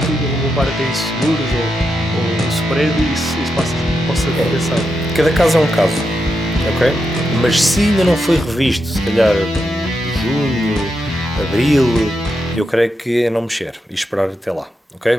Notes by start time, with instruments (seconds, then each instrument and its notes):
Already playing: distorted electric guitar E2 B2 E3
0.01 picked electric bass C#2, snare, clap, crash
0.61 picked electric bass A1, distorted electric guitar A2 E3, kick, crash
0.65 distorted electric guitar A3
0.93 clap
1.22 picked electric bass A1, snare, clap, crash
1.51 kick
1.81 picked electric bass E2, kick, crash
2.11 picked electric bass F#2
2.39 picked electric bass E2, snare, clap, crash
2.98 picked electric bass E1, distorted electric guitar E2 B2, kick, crash
3.03 distorted electric guitar E3
3.30 clap
3.57 picked electric bass G#1, snare, clap, crash
3.88 picked electric bass A1, kick
4.17 picked electric bass B1, kick, crash
4.77 picked electric bass B1, snare, clap, crash
5.35 picked electric bass A1, distorted electric guitar A2 E3, kick, crash
5.40 distorted electric guitar A3
5.97 picked electric bass D2, snare, clap, crash
6.27 kick
6.54 picked electric bass E1, distorted electric guitar E2 B2, kick, crash
6.60 distorted electric guitar E3
6.85 picked electric bass C#2
7.16 picked electric bass B1, snare, clap
7.32 snare
7.48 snare
7.63 snare
7.75 picked electric bass E1, distorted electric guitar E2 E3, kick, floor tom
8.04 picked electric bass D2, distorted electric guitar D3 D4, floor tom
8.35 picked electric bass E1, distorted electric guitar E2, kick, snare, clap, floor tom
8.64 picked electric bass E1, distorted electric guitar E2, floor tom
8.95 picked electric bass G1, distorted electric guitar G2 G3, kick, floor tom
9.24 picked electric bass E2, distorted electric guitar E3 E4, clap, floor tom
9.56 kick, snare, clap, floor tom
9.84 picked electric bass B1, distorted electric guitar B2 B3, floor tom
10.15 picked electric bass A1, distorted electric guitar A2 A3, kick, floor tom
10.47 floor tom
10.75 picked electric bass D2, distorted electric guitar D3 D4, kick, snare, clap, floor tom
11.04 picked electric bass E1, distorted electric guitar E2, floor tom
11.08 distorted electric guitar E3
11.36 kick, floor tom
11.66 clap, floor tom
11.95 picked electric bass E2, distorted electric guitar E3 E4, kick, snare, clap, floor tom
12.26 picked electric bass E1, distorted electric guitar E2 B2 E3, kick, clap, crash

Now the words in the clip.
aquilo que eu vou poupar até em seguros ou, ou no spread, isso, isso passa, possa é. compensar? É. Cada caso é um caso, ok? Mas se ainda não foi revisto, se calhar junho, abril, eu creio que é não mexer e esperar até lá, ok?